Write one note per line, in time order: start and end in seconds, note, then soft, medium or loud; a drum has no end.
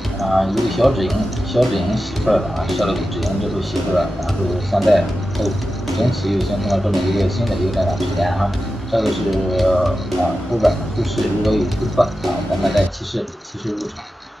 0.04 0.30 C2 medium
0.04 kick loud
0.04 open hi-hat medium
0.31 0.56 C2 medium
0.57 0.82 C2 medium
0.57 snare loud
0.57 open hi-hat medium
0.84 1.09 C2 medium
0.84 kick medium
1.09 1.36 C2 medium
1.09 kick loud
1.09 open hi-hat medium
1.37 1.62 C2 medium
1.37 kick medium
1.62 1.89 C2 medium
1.62 snare loud
1.62 open hi-hat medium
1.89 2.16 C2 medium
2.15 2.41 G#1 medium
2.15 kick loud
2.15 open hi-hat medium
2.43 2.68 G#1 medium
2.56 kick medium
2.69 2.95 G#1 medium
2.69 snare loud
2.69 open hi-hat medium
2.96 3.22 G#1 medium
2.96 kick medium
3.23 3.73 G#1 medium
3.23 kick loud
3.23 open hi-hat medium
3.63 snare soft
3.76 4.27 G#1 medium
3.76 snare loud
3.76 open hi-hat medium
4.28 4.54 G1 medium
4.28 kick loud
4.28 open hi-hat medium
4.55 4.80 G1 medium
4.82 5.07 G1 medium
4.82 snare loud
4.82 open hi-hat medium
5.09 5.34 G1 medium
5.09 kick medium
5.35 5.60 G1 medium
5.35 kick loud
5.35 open hi-hat medium
5.62 5.87 G1 medium
5.62 kick medium
5.88 6.13 G1 medium
5.88 snare loud
5.88 open hi-hat medium
6.14 6.40 G1 medium
6.40 6.66 G1 medium
6.40 kick loud
6.40 open hi-hat medium
6.67 6.92 G1 medium
6.94 7.19 G1 medium
6.94 snare loud
6.94 open hi-hat medium
7.20 7.46 G1 medium
7.20 kick medium
7.47 7.98 G1 medium
7.47 kick loud
7.47 open hi-hat medium
7.74 kick medium
7.87 snare soft
8.00 8.50 G1 medium
8.00 snare loud
8.00 open hi-hat medium
8.53 8.78 C2 medium
8.53 kick loud
8.53 open hi-hat medium
8.79 9.05 C2 medium
9.05 9.31 C2 medium
9.05 snare loud
9.05 open hi-hat medium
9.33 9.58 C2 medium
9.33 kick medium
9.59 9.85 C2 medium
9.59 kick loud
9.59 open hi-hat medium
9.85 10.11 C2 medium
9.85 kick medium
10.12 10.38 C2 loud
10.12 snare loud
10.12 open hi-hat medium
10.39 10.64 C2 medium
10.64 10.91 G#1 medium
10.64 kick loud
10.64 open hi-hat medium
10.92 11.17 G#1 medium
11.05 kick medium
11.18 11.44 G#1 medium
11.18 snare loud
11.18 open hi-hat medium
11.45 11.70 G#1 medium
11.45 kick medium
11.71 12.22 G#1 medium
11.71 kick loud
11.71 open hi-hat medium
12.24 12.75 G#1 medium
12.24 snare loud
12.24 open hi-hat medium
12.51 snare medium
12.64 snare medium
12.77 12.87 G1 medium
12.77 kick loud
12.77 crash loud
12.77 crash medium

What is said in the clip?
啊，一个小止盈，小止盈洗出来了啊，设了个止盈之后洗出来，然后现在它整体又形成了这么一个新的一个震荡区间啊。这个是啊后边后市如果有突破啊，咱们再提示提示入场